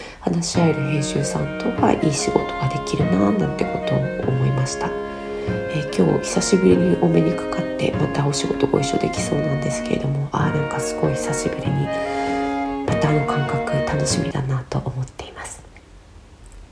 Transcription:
0.53 D#3 F#3 D#4 A#4, frame drum
0.95 C#5
1.16 C#5, frame drum
1.20 C5
1.36 F#3 D#4 C5
1.42 A#4
1.76 C#3 G#3 F4 C#5, frame drum
1.97 F5
2.02 D#5
2.18 G#3 F4 F5 F#5
2.39 frame drum
2.99 D#3 F#3 F#4 F5, frame drum
3.03 D#5
3.40 F#3 F#4 F#5
3.61 F5, frame drum
3.81 F#3 F#4 D#5
4.02 C5
4.22 C#3 G#3 F4 C#5, frame drum
4.85 frame drum
5.47 C5, frame drum
5.88 G#3 F4 D5
5.92 C#5
6.09 C5, frame drum
6.29 A#2 A#3 C5
6.33 A#4
6.70 G#2 C4 D#4 C#5, frame drum
6.75 C5
6.91 C#5
7.10 C4 D#4 D#5
7.32 frame drum
7.53 C3
7.92 C#3 C#4 F4 C#5, frame drum
8.33 C#4 F4 C#5
8.54 frame drum
8.74 C#4 F4 F5
8.96 C4
9.15 D#3 A#3 F#4 D#5, frame drum
9.79 frame drum
10.41 D#3 A#3 F#4 A#4, frame drum
10.82 C#5
11.04 C5, frame drum
11.23 A#3 F#4 A#4
11.44 C4 C5
11.63 C#3 C#4 G#4 C#5, frame drum
11.86 D#5
12.05 C#4 G#4 F5
12.26 frame drum
12.67 C#5
12.87 D#3 A#3 F#4 D#5, frame drum
13.06 F5
13.27 A#3 F#4 F#5
13.47 F5, frame drum
13.67 A#3 F#4 D#5
13.88 C4 C5
14.09 C#3 C#4 F4 C#5, frame drum

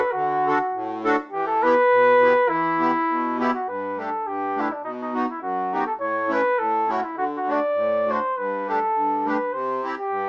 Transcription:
Already playing: B4
0.11 D3 F#4
0.47 D4 F#4 A4
0.73 A2
1.04 D4 F#4 A4
1.30 E3 G4
1.47 A4
1.63 B3 E4 G4 B4
1.90 B2
2.22 B3 E4 G4
2.48 E3 E4
2.79 B3 E4 G4
3.07 B2
3.39 B3 E4 G4
3.54 F#4
3.65 G2 B4
3.97 A3 D4 G4 A4
4.24 G2 G4
4.56 A3 D4 G4
4.60 E4
4.72 D4
4.81 B2 D#4
5.01 D#4
5.13 B3 D#4 F#4
5.30 E4
5.38 F#2 F#4
5.72 B3 D#4 F#4 G4
5.86 A4
5.97 A2 C#5
6.28 A3 C#4 E4 B4
6.57 A2 A4
6.88 A3 C#4 E4 F#4
7.03 E4
7.15 D3 F#4
7.36 F#4
7.46 A3 D4 F#4
7.51 D5
7.73 A2
8.07 A3 D4 F#4
8.11 C5
8.35 G2 B4
8.67 A3 D4 G4 A4
8.92 G2
9.25 A3 D4 G4 B4
9.52 C3 C5
9.83 C4 E4 G4
9.99 G4
10.08 G2

